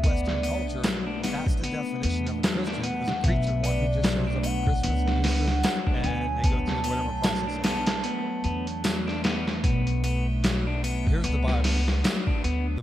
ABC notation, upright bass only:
X:1
M:4/4
L:1/16
Q:"Swing 16ths" 1/4=75
K:Bm
V:1 name="Upright bass" clef=bass
D,,3 B,,,4- B,,, z2 E,,6 | B,,,8 C,,4 z2 D,,2- | D,,3 B,,,4- B,,, z2 E,,6 | B,,,8 C,,4 z2 D,,2 |]